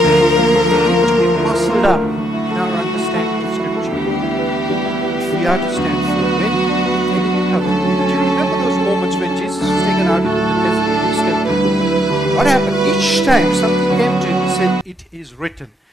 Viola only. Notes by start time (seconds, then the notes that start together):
0.04 D3
0.22 F3
0.38 A#3
0.55 F3
0.71 D3
0.87 F3
1.03 A#3
1.18 F3
1.35 D3
1.52 F3
1.68 A#3
1.86 F3
2.01 A3
3.92 B3
7.65 C#4
9.61 D4
9.94 E4
10.24 F#4
10.86 D4
11.49 E4
12.09 G4
12.72 F#4
13.01 E4
13.30 D4
13.61 D4
13.90 C#4
14.52 B3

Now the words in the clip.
And we need to be muscled up in our understanding of scripture if we are to stand firm, when the enemy comes, do you remember those moments when Jesus was taken out into the desert and he was tempted? What happened? Each time something came to him, he said, It is written.